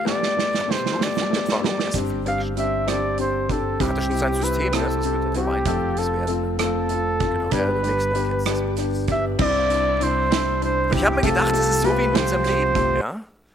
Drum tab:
CC |------------|------------|------------|------------|
HH |------------|x-x-x-x-x-x-|x-x-x-x-x-x-|x-x-x-x-x-x-|
SD |oooooooooooo|------r-----|------r-----|------r-----|
BD |------------|o---------o-|o-----------|o---------o-|

CC |------------|x-----------|------------|
HH |x-x-x-x-x-x-|--x-x-x-x-x-|x-x-x-x-x-x-|
SD |------r-r---|------o-----|------o-o---|
BD |o---------o-|o---------o-|o---------o-|